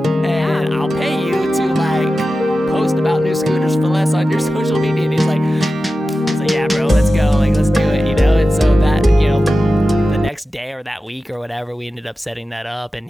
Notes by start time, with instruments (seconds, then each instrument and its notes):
Already playing: steel-string acoustic guitar G#3 C#4 G#4
0.04 analog synth pad D#3 C4 G4, tine electric piano D#3 G3 C4 A#4, steel-string acoustic guitar D#3
0.47 tine electric piano G4
0.90 steel-string acoustic guitar A#3
1.32 tine electric piano G4, steel-string acoustic guitar G4
1.75 tine electric piano D#3 G3 C4, steel-string acoustic guitar A#3
2.18 steel-string acoustic guitar A#3 C4 G4
2.41 tine electric piano A#4
3.04 tine electric piano A#4
3.46 steel-string acoustic guitar D#3, tine electric piano D#3 A#3 D#4, analog synth pad A#4
4.32 steel-string acoustic guitar A#3, tine electric piano G4
4.75 tine electric piano G4, steel-string acoustic guitar G4
5.17 tine electric piano D#3 G3 A#3, steel-string acoustic guitar D#3, analog synth pad A#3 G4, snare
5.61 steel-string acoustic guitar A#3 D#4 G4, snare
5.84 snare
6.27 snare
6.46 tine electric piano A#4, snare
6.70 snare
6.89 fretless electric bass G#1, steel-string acoustic guitar G#2, analog synth pad D#3 F3 F4, tine electric piano G3 G#3 D#4 C5, kick, closed hi-hat, crash
7.32 steel-string acoustic guitar G#3, closed hi-hat
7.55 closed hi-hat
7.74 steel-string acoustic guitar G#3 C4 G#4, tine electric piano C5, cross-stick, closed hi-hat
8.17 fretless electric bass G#1, steel-string acoustic guitar C4, tine electric piano A#4, kick, closed hi-hat
8.61 steel-string acoustic guitar F3, tine electric piano G#3 D#4 G4, kick, closed hi-hat
9.03 fretless electric bass G#1, tine electric piano G#4, steel-string acoustic guitar G#4, kick, closed hi-hat
9.46 steel-string acoustic guitar G#3 C4 G#4, cross-stick, closed hi-hat
9.89 steel-string acoustic guitar C4, tine electric piano F4, closed hi-hat